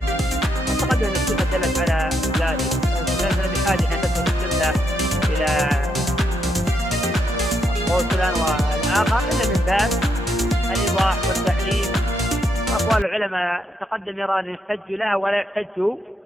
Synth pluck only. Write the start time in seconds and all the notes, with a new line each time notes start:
0.07 G4
0.19 C4
0.31 C4
0.43 G4
0.55 C4
0.67 C4
0.79 F4
0.91 C4
1.03 C4
1.15 D4
1.27 C4
1.39 C4
1.51 D4
1.63 C4
1.75 C4
1.87 D4
1.99 C4
2.11 C4
2.23 C4
2.35 D#4
2.47 C4
2.59 C4
2.71 C4
2.83 F4
2.95 F3
3.07 F3
3.19 F4
3.31 F3
3.43 F3
3.55 G4
3.67 F3
3.79 F3
3.91 G4
4.03 F3
4.15 F3
4.27 F4
4.39 F3
4.51 F3
4.63 D#4
4.75 F3
4.87 F3
4.99 C4
5.11 F3
5.23 F3
5.35 D#4
5.47 F3
5.59 F3
5.71 G4
5.83 F3
5.95 F3
6.07 F3
6.19 G4
6.31 F3
6.43 F3
6.55 F3
6.67 G4
6.79 A#3
6.91 A#3
7.03 G4
7.15 A#3
7.27 A#3
7.39 G#4
7.51 A#3
7.63 A#3
7.75 G#4
7.87 A#3
7.99 A#3
8.11 G4
8.23 A#3
8.35 A#3
8.47 F4
8.59 A#3
8.71 A#3
8.83 D4
8.95 A#3
9.07 A#3
9.19 D4
9.31 A#3
9.43 A#3
9.55 D4
9.67 A#3
9.79 A#3
9.91 A#3
10.03 D4
10.15 A#3
10.27 A#3
10.39 A#3
10.51 F4
10.63 A#3
10.75 A#3
10.87 F4
10.99 A#3
11.11 A#3
11.23 G4
11.35 A#3
11.47 A#3
11.59 G4
11.71 A#3
11.83 A#3
11.95 F4
12.07 A#3
12.19 A#3
12.31 D4
12.43 A#3
12.55 A#3
12.67 C4
12.79 A#3
12.91 A#3